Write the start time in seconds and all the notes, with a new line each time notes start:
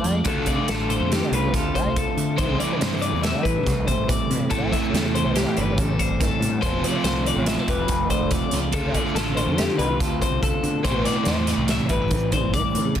Already playing: F2 F3 A3 C4 F4 G4 D5
0.04 F2 F3, closed hi-hat
0.24 D2 D3 A3 D4 F4 A4, kick, closed hi-hat
0.46 A3 D5, kick, closed hi-hat
0.68 A1 F4 A4, snare, closed hi-hat
0.89 A3 C5, closed hi-hat
1.00 F2
1.12 C4 G4, snare, closed hi-hat
1.32 C2 F4 B4, closed hi-hat
1.54 D2 F4 A4, kick, snare, closed hi-hat
1.75 C4 C5, kick, closed hi-hat
1.85 C2
1.96 D3 A4, kick, closed hi-hat
2.17 D3 A3, closed hi-hat
2.37 C2 C3 E3 G3 C4 E4 C5, kick, closed hi-hat
2.60 E3 D5, closed hi-hat
2.81 G2 C4 C5, snare, closed hi-hat
3.02 E3 D5, closed hi-hat
3.13 E2
3.23 A3 E5, snare, closed hi-hat
3.43 A1 E4 B4, kick, closed hi-hat
3.67 C2 C4, kick, snare, closed hi-hat
3.87 A3 C5, kick, closed hi-hat
3.99 A1
4.08 C3 D5, kick, closed hi-hat
4.30 B2 C3, closed hi-hat
4.50 A1 A2 E3 A3 C4 E4 A4, kick, closed hi-hat
4.72 E3 E5, kick, closed hi-hat
4.93 E2 C4 A4, snare, closed hi-hat
5.15 E3 C5, closed hi-hat
5.25 C2
5.36 G3 G4, snare, closed hi-hat
5.57 G1 G4 B4, closed hi-hat
5.78 A1 C4 A4, kick, closed hi-hat
5.99 G3 C5, kick, closed hi-hat
6.09 G1
6.21 A2 A4, kick, snare, closed hi-hat
6.41 G2 A2, closed hi-hat
6.61 F1 F2 F3 A3 C4 F4 C5, kick, closed hi-hat
6.84 F3 D5, closed hi-hat
7.04 C2 C4 C5, snare, closed hi-hat
7.26 F3 D5, closed hi-hat
7.36 A1
7.46 G3 E5, snare, closed hi-hat
7.59 A3
7.68 E1 G4 B4, kick, closed hi-hat
7.88 F1 C4, kick, closed hi-hat
8.10 A3 C5, kick, closed hi-hat
8.21 E1
8.31 F2 D5, kick, snare, closed hi-hat
8.51 C#2 F3, snare, closed hi-hat
8.72 D2 D3 A3 C4 D4 F4 A4, kick, closed hi-hat
8.77 F4
8.94 A3 D5, kick, closed hi-hat
9.15 A1 F4 A4, snare, closed hi-hat
9.37 A3 C5, closed hi-hat
9.47 F2
9.58 C4 G4, snare, closed hi-hat
9.79 C2 F4 B4, closed hi-hat
10.00 D2 F4 A4, kick, snare, closed hi-hat
10.21 C4 C5, kick, closed hi-hat
10.31 C2
10.42 C3 A4, kick, closed hi-hat
10.63 B2 D3, closed hi-hat
10.83 A1 A2 E3 A3 C4 E4 C5, kick, closed hi-hat
11.05 E3 D5, snare, closed hi-hat
11.25 E2 C4 C5, snare, closed hi-hat
11.47 E3 D5, snare, closed hi-hat
11.58 C2
11.68 G3 E5, snare, closed hi-hat
11.89 G1 E4 B4, kick, closed hi-hat
12.02 G4
12.11 A1 C4, kick, closed hi-hat
12.32 G3 C5, kick, closed hi-hat
12.43 G1
12.54 G2 D5, kick, closed hi-hat
12.75 F2 A2, closed hi-hat
12.95 E2, kick, crash